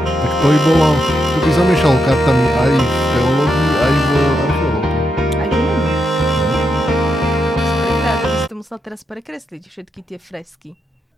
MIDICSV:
0, 0, Header, 1, 6, 480
1, 0, Start_track
1, 0, Key_signature, -3, "major"
1, 0, Tempo, 681818
1, 44, Time_signature, 4, 2, 24, 8
1, 5969, End_track
2, 0, Start_track
2, 0, Title_t, "Analog synth pad"
2, 0, Program_c, 0, 89
2, 0, Note_on_c, 0, 65, 80
2, 0, Note_on_c, 0, 70, 71
2, 0, Note_on_c, 0, 77, 70
2, 0, Note_on_c, 0, 79, 86
2, 3856, Note_off_c, 0, 65, 0
2, 3856, Note_off_c, 0, 79, 0
2, 3857, Note_off_c, 0, 77, 0
2, 3881, Note_on_c, 0, 72, 70
2, 3883, Note_on_c, 0, 63, 75
2, 3883, Note_on_c, 0, 80, 80
2, 5777, Note_off_c, 0, 70, 0
2, 5784, Note_off_c, 0, 63, 0
2, 5806, Note_on_c, 0, 65, 74
2, 5809, Note_on_c, 0, 68, 69
2, 5969, Note_off_c, 0, 65, 0
2, 5969, Note_off_c, 0, 68, 0
2, 5969, Note_off_c, 0, 72, 0
2, 5969, Note_off_c, 0, 80, 0
2, 5969, End_track
3, 0, Start_track
3, 0, Title_t, "Grand piano"
3, 0, Program_c, 1, 0
3, 0, Control_c, 1, 64, 127
3, 0, Note_on_c, 1, 51, 78
3, 0, Note_on_c, 1, 55, 98
3, 0, Note_on_c, 1, 63, 87
3, 0, Note_on_c, 1, 65, 87
3, 0, Note_on_c, 1, 70, 108
3, 185, Note_off_c, 1, 55, 0
3, 186, Note_off_c, 1, 63, 0
3, 187, Note_off_c, 1, 65, 0
3, 189, Note_off_c, 1, 70, 0
3, 279, Note_on_c, 1, 55, 72
3, 282, Note_on_c, 1, 63, 70
3, 285, Note_on_c, 1, 65, 70
3, 287, Note_on_c, 1, 70, 80
3, 442, Note_off_c, 1, 55, 0
3, 443, Note_off_c, 1, 63, 0
3, 445, Note_off_c, 1, 65, 0
3, 446, Note_off_c, 1, 70, 0
3, 495, Note_off_c, 1, 51, 0
3, 517, Note_on_c, 1, 55, 76
3, 520, Note_on_c, 1, 63, 74
3, 523, Note_on_c, 1, 65, 68
3, 525, Note_on_c, 1, 70, 86
3, 681, Note_off_c, 1, 55, 0
3, 682, Note_off_c, 1, 63, 0
3, 684, Note_off_c, 1, 65, 0
3, 685, Note_off_c, 1, 70, 0
3, 759, Note_on_c, 1, 55, 83
3, 761, Note_on_c, 1, 63, 83
3, 764, Note_on_c, 1, 65, 78
3, 765, Note_on_c, 1, 70, 90
3, 922, Note_off_c, 1, 55, 0
3, 923, Note_off_c, 1, 63, 0
3, 924, Note_off_c, 1, 65, 0
3, 925, Note_off_c, 1, 70, 0
3, 997, Note_on_c, 1, 55, 103
3, 1000, Note_on_c, 1, 63, 90
3, 1002, Note_on_c, 1, 65, 92
3, 1006, Note_on_c, 1, 72, 116
3, 1161, Note_off_c, 1, 55, 0
3, 1162, Note_off_c, 1, 63, 0
3, 1163, Note_off_c, 1, 65, 0
3, 1165, Note_off_c, 1, 72, 0
3, 1239, Note_on_c, 1, 55, 79
3, 1242, Note_on_c, 1, 63, 69
3, 1245, Note_on_c, 1, 65, 70
3, 1248, Note_on_c, 1, 70, 82
3, 1402, Note_off_c, 1, 55, 0
3, 1404, Note_off_c, 1, 63, 0
3, 1405, Note_off_c, 1, 65, 0
3, 1406, Note_off_c, 1, 70, 0
3, 1477, Note_on_c, 1, 55, 73
3, 1481, Note_on_c, 1, 63, 66
3, 1484, Note_on_c, 1, 65, 69
3, 1486, Note_on_c, 1, 70, 79
3, 1641, Note_off_c, 1, 55, 0
3, 1643, Note_off_c, 1, 63, 0
3, 1644, Note_off_c, 1, 65, 0
3, 1646, Note_off_c, 1, 70, 0
3, 1719, Note_on_c, 1, 55, 77
3, 1722, Note_on_c, 1, 63, 66
3, 1724, Note_on_c, 1, 65, 66
3, 1727, Note_on_c, 1, 70, 87
3, 1882, Note_off_c, 1, 55, 0
3, 1884, Note_off_c, 1, 65, 0
3, 1886, Note_off_c, 1, 70, 0
3, 1951, Note_off_c, 1, 63, 0
3, 1958, Note_on_c, 1, 55, 100
3, 1961, Note_on_c, 1, 63, 92
3, 1963, Note_on_c, 1, 65, 91
3, 1966, Note_on_c, 1, 70, 112
3, 2122, Note_off_c, 1, 55, 0
3, 2123, Note_off_c, 1, 63, 0
3, 2124, Note_off_c, 1, 65, 0
3, 2125, Note_off_c, 1, 70, 0
3, 2199, Note_on_c, 1, 55, 71
3, 2202, Note_on_c, 1, 63, 67
3, 2205, Note_on_c, 1, 65, 65
3, 2208, Note_on_c, 1, 70, 77
3, 2362, Note_off_c, 1, 55, 0
3, 2363, Note_off_c, 1, 63, 0
3, 2365, Note_off_c, 1, 65, 0
3, 2366, Note_off_c, 1, 70, 0
3, 2440, Note_on_c, 1, 55, 75
3, 2443, Note_on_c, 1, 63, 71
3, 2445, Note_on_c, 1, 65, 70
3, 2448, Note_on_c, 1, 70, 85
3, 2603, Note_off_c, 1, 55, 0
3, 2604, Note_off_c, 1, 63, 0
3, 2605, Note_off_c, 1, 65, 0
3, 2606, Note_off_c, 1, 70, 0
3, 2679, Note_on_c, 1, 55, 70
3, 2682, Note_on_c, 1, 63, 67
3, 2683, Note_on_c, 1, 65, 65
3, 2687, Note_on_c, 1, 70, 78
3, 2842, Note_off_c, 1, 55, 0
3, 2843, Note_off_c, 1, 63, 0
3, 2844, Note_off_c, 1, 65, 0
3, 2846, Note_off_c, 1, 70, 0
3, 2917, Note_on_c, 1, 55, 98
3, 2919, Note_on_c, 1, 63, 85
3, 2923, Note_on_c, 1, 65, 93
3, 2925, Note_on_c, 1, 70, 102
3, 3081, Note_off_c, 1, 55, 0
3, 3082, Note_off_c, 1, 63, 0
3, 3084, Note_off_c, 1, 65, 0
3, 3085, Note_off_c, 1, 70, 0
3, 3159, Note_on_c, 1, 55, 84
3, 3161, Note_on_c, 1, 63, 80
3, 3163, Note_on_c, 1, 65, 76
3, 3163, Note_on_c, 1, 82, 75
3, 3166, Note_on_c, 1, 70, 94
3, 3322, Note_off_c, 1, 55, 0
3, 3323, Note_off_c, 1, 63, 0
3, 3324, Note_off_c, 1, 65, 0
3, 3326, Note_off_c, 1, 70, 0
3, 3387, Note_off_c, 1, 82, 0
3, 3397, Note_on_c, 1, 55, 87
3, 3399, Note_on_c, 1, 63, 83
3, 3400, Note_on_c, 1, 79, 71
3, 3402, Note_on_c, 1, 65, 80
3, 3405, Note_on_c, 1, 70, 95
3, 3561, Note_off_c, 1, 55, 0
3, 3562, Note_off_c, 1, 63, 0
3, 3563, Note_off_c, 1, 65, 0
3, 3565, Note_off_c, 1, 70, 0
3, 3639, Note_on_c, 1, 55, 89
3, 3642, Note_on_c, 1, 63, 81
3, 3645, Note_on_c, 1, 65, 81
3, 3648, Note_on_c, 1, 70, 98
3, 3802, Note_off_c, 1, 55, 0
3, 3803, Note_off_c, 1, 63, 0
3, 3805, Note_off_c, 1, 65, 0
3, 3806, Note_off_c, 1, 70, 0
3, 3854, Note_off_c, 1, 79, 0
3, 3879, Note_on_c, 1, 56, 101
3, 3882, Note_on_c, 1, 60, 90
3, 3883, Note_on_c, 1, 51, 69
3, 3885, Note_on_c, 1, 63, 95
3, 3888, Note_on_c, 1, 70, 110
3, 3894, Control_c, 1, 64, 0
3, 4034, Control_c, 1, 64, 127
3, 4042, Note_off_c, 1, 56, 0
3, 4043, Note_off_c, 1, 60, 0
3, 4045, Note_off_c, 1, 63, 0
3, 4046, Note_off_c, 1, 70, 0
3, 4121, Note_on_c, 1, 56, 72
3, 4124, Note_on_c, 1, 60, 69
3, 4127, Note_on_c, 1, 63, 66
3, 4129, Note_on_c, 1, 70, 80
3, 4283, Note_off_c, 1, 56, 0
3, 4284, Note_off_c, 1, 60, 0
3, 4286, Note_off_c, 1, 63, 0
3, 4287, Note_off_c, 1, 70, 0
3, 4358, Note_on_c, 1, 56, 73
3, 4360, Note_on_c, 1, 60, 67
3, 4364, Note_on_c, 1, 63, 73
3, 4367, Note_on_c, 1, 70, 85
3, 4521, Note_off_c, 1, 56, 0
3, 4523, Note_off_c, 1, 60, 0
3, 4524, Note_off_c, 1, 63, 0
3, 4526, Note_off_c, 1, 70, 0
3, 4576, Note_off_c, 1, 51, 0
3, 4598, Note_on_c, 1, 56, 84
3, 4601, Note_on_c, 1, 60, 75
3, 4603, Note_on_c, 1, 63, 77
3, 4606, Note_on_c, 1, 70, 93
3, 4762, Note_off_c, 1, 56, 0
3, 4763, Note_off_c, 1, 60, 0
3, 4764, Note_off_c, 1, 63, 0
3, 4766, Note_off_c, 1, 70, 0
3, 4837, Note_on_c, 1, 56, 97
3, 4840, Note_on_c, 1, 60, 87
3, 4844, Note_on_c, 1, 63, 91
3, 4846, Note_on_c, 1, 70, 110
3, 5001, Note_off_c, 1, 56, 0
3, 5002, Note_off_c, 1, 60, 0
3, 5004, Note_off_c, 1, 63, 0
3, 5005, Note_off_c, 1, 70, 0
3, 5079, Note_on_c, 1, 56, 71
3, 5081, Note_on_c, 1, 60, 66
3, 5084, Note_on_c, 1, 63, 66
3, 5086, Note_on_c, 1, 70, 83
3, 5242, Note_off_c, 1, 56, 0
3, 5243, Note_off_c, 1, 60, 0
3, 5244, Note_off_c, 1, 63, 0
3, 5245, Note_off_c, 1, 70, 0
3, 5317, Note_on_c, 1, 56, 73
3, 5320, Note_on_c, 1, 60, 67
3, 5323, Note_on_c, 1, 63, 69
3, 5326, Note_on_c, 1, 70, 83
3, 5481, Note_off_c, 1, 56, 0
3, 5482, Note_off_c, 1, 60, 0
3, 5484, Note_off_c, 1, 63, 0
3, 5485, Note_off_c, 1, 70, 0
3, 5556, Note_on_c, 1, 56, 74
3, 5559, Note_on_c, 1, 60, 67
3, 5562, Note_on_c, 1, 63, 73
3, 5565, Note_on_c, 1, 70, 83
3, 5720, Note_off_c, 1, 56, 0
3, 5722, Note_off_c, 1, 60, 0
3, 5724, Note_off_c, 1, 63, 0
3, 5725, Note_off_c, 1, 70, 0
3, 5797, Note_on_c, 1, 56, 107
3, 5800, Note_on_c, 1, 60, 97
3, 5801, Note_on_c, 1, 51, 67
3, 5802, Note_on_c, 1, 65, 93
3, 5805, Note_on_c, 1, 72, 106
3, 5813, Control_c, 1, 64, 0
3, 5919, Control_c, 1, 64, 127
3, 5961, Note_off_c, 1, 56, 0
3, 5962, Note_off_c, 1, 60, 0
3, 5963, Note_off_c, 1, 65, 0
3, 5965, Note_off_c, 1, 72, 0
3, 5969, Note_off_c, 1, 51, 0
3, 5969, End_track
4, 0, Start_track
4, 0, Title_t, "Tenor saxophone"
4, 0, Program_c, 2, 66
4, 41, Note_on_c, 2, 60, 105
4, 1005, Note_on_c, 2, 58, 97
4, 1015, Note_off_c, 2, 60, 0
4, 1480, Note_off_c, 2, 58, 0
4, 1484, Note_on_c, 2, 58, 95
4, 1936, Note_off_c, 2, 58, 0
4, 1964, Note_on_c, 2, 60, 108
4, 2442, Note_on_c, 2, 62, 101
4, 2453, Note_off_c, 2, 60, 0
4, 3403, Note_off_c, 2, 62, 0
4, 3888, Note_on_c, 2, 60, 98
4, 4847, Note_on_c, 2, 58, 92
4, 4857, Note_off_c, 2, 60, 0
4, 5325, Note_off_c, 2, 58, 0
4, 5329, Note_on_c, 2, 58, 96
4, 5807, Note_on_c, 2, 60, 108
4, 5817, Note_off_c, 2, 58, 0
4, 5969, Note_off_c, 2, 60, 0
4, 5969, End_track
5, 0, Start_track
5, 0, Title_t, "Clean electric guitar"
5, 0, Program_c, 3, 27
5, 44, Note_on_c, 3, 53, 86
5, 284, Note_on_c, 3, 63, 62
5, 522, Note_on_c, 3, 58, 65
5, 760, Note_off_c, 3, 63, 0
5, 763, Note_on_c, 3, 63, 55
5, 1000, Note_off_c, 3, 58, 0
5, 1003, Note_on_c, 3, 58, 62
5, 1239, Note_off_c, 3, 63, 0
5, 1242, Note_on_c, 3, 63, 65
5, 1480, Note_off_c, 3, 58, 0
5, 1482, Note_on_c, 3, 58, 70
5, 1719, Note_off_c, 3, 63, 0
5, 1722, Note_on_c, 3, 63, 64
5, 1955, Note_off_c, 3, 53, 0
5, 1964, Note_on_c, 3, 53, 83
5, 2200, Note_off_c, 3, 63, 0
5, 2203, Note_on_c, 3, 63, 62
5, 2439, Note_off_c, 3, 58, 0
5, 2442, Note_on_c, 3, 58, 70
5, 2679, Note_off_c, 3, 63, 0
5, 2682, Note_on_c, 3, 63, 60
5, 2919, Note_off_c, 3, 58, 0
5, 2922, Note_on_c, 3, 58, 62
5, 3159, Note_off_c, 3, 63, 0
5, 3162, Note_on_c, 3, 63, 62
5, 3398, Note_off_c, 3, 58, 0
5, 3401, Note_on_c, 3, 58, 66
5, 3639, Note_off_c, 3, 63, 0
5, 3642, Note_on_c, 3, 63, 60
5, 3879, Note_off_c, 3, 53, 0
5, 3882, Note_on_c, 3, 51, 83
5, 4121, Note_off_c, 3, 63, 0
5, 4124, Note_on_c, 3, 60, 58
5, 4145, Note_off_c, 3, 58, 0
5, 4364, Note_on_c, 3, 58, 66
5, 4600, Note_off_c, 3, 60, 0
5, 4603, Note_on_c, 3, 60, 57
5, 4835, Note_off_c, 3, 58, 0
5, 4844, Note_on_c, 3, 58, 59
5, 5079, Note_off_c, 3, 60, 0
5, 5082, Note_on_c, 3, 60, 63
5, 5315, Note_off_c, 3, 58, 0
5, 5324, Note_on_c, 3, 58, 62
5, 5560, Note_off_c, 3, 60, 0
5, 5563, Note_on_c, 3, 60, 59
5, 5801, Note_off_c, 3, 51, 0
5, 5804, Note_on_c, 3, 53, 89
5, 5852, Note_off_c, 3, 58, 0
5, 5969, Note_off_c, 3, 53, 0
5, 5969, Note_off_c, 3, 60, 0
5, 5969, End_track
6, 0, Start_track
6, 0, Title_t, "Fingered electric bass"
6, 0, Program_c, 4, 33
6, 0, Note_on_c, 4, 39, 92
6, 322, Note_off_c, 4, 39, 0
6, 523, Note_on_c, 4, 39, 97
6, 696, Note_off_c, 4, 39, 0
6, 763, Note_on_c, 4, 39, 91
6, 936, Note_off_c, 4, 39, 0
6, 1003, Note_on_c, 4, 39, 112
6, 1176, Note_off_c, 4, 39, 0
6, 1243, Note_on_c, 4, 39, 108
6, 1416, Note_off_c, 4, 39, 0
6, 1484, Note_on_c, 4, 39, 107
6, 1657, Note_off_c, 4, 39, 0
6, 1723, Note_on_c, 4, 38, 86
6, 1896, Note_off_c, 4, 38, 0
6, 1963, Note_on_c, 4, 39, 103
6, 2309, Note_off_c, 4, 39, 0
6, 2441, Note_on_c, 4, 39, 101
6, 2615, Note_off_c, 4, 39, 0
6, 2682, Note_on_c, 4, 38, 86
6, 2856, Note_off_c, 4, 38, 0
6, 2921, Note_on_c, 4, 39, 100
6, 3095, Note_off_c, 4, 39, 0
6, 3163, Note_on_c, 4, 39, 103
6, 3336, Note_off_c, 4, 39, 0
6, 3403, Note_on_c, 4, 39, 103
6, 3576, Note_off_c, 4, 39, 0
6, 3641, Note_on_c, 4, 38, 94
6, 3815, Note_off_c, 4, 38, 0
6, 3883, Note_on_c, 4, 39, 95
6, 4229, Note_off_c, 4, 39, 0
6, 4363, Note_on_c, 4, 39, 96
6, 4536, Note_off_c, 4, 39, 0
6, 4603, Note_on_c, 4, 38, 97
6, 4776, Note_off_c, 4, 38, 0
6, 4842, Note_on_c, 4, 39, 107
6, 5016, Note_off_c, 4, 39, 0
6, 5083, Note_on_c, 4, 39, 97
6, 5256, Note_off_c, 4, 39, 0
6, 5323, Note_on_c, 4, 39, 100
6, 5496, Note_off_c, 4, 39, 0
6, 5560, Note_on_c, 4, 38, 79
6, 5734, Note_off_c, 4, 38, 0
6, 5800, Note_on_c, 4, 39, 103
6, 5969, Note_off_c, 4, 39, 0
6, 5969, End_track
0, 0, End_of_file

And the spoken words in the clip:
tak to by bolo, to by zamiešalo kartami aj v teológii, aj v archeológii. Aj v umení. No. Si predstav, ako by si to musel teraz prekresliť, všetky tie fresky.